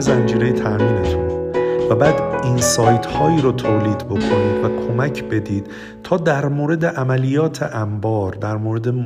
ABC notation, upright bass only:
X:1
M:4/4
L:1/8
Q:1/4=105
K:A
V:1 name="Upright bass" clef=bass
A,,,2 A,,,2 E,,3 F,,, | E,,,2 E,,,2 B,,,3 E,,, | A,,,8- | A,,,8 |]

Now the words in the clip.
زنجیره ترمینتون رو. و بعد اینسایت هایی رو تولید بکنید و کمک بدید تا در مورد عملیات انبار در مورد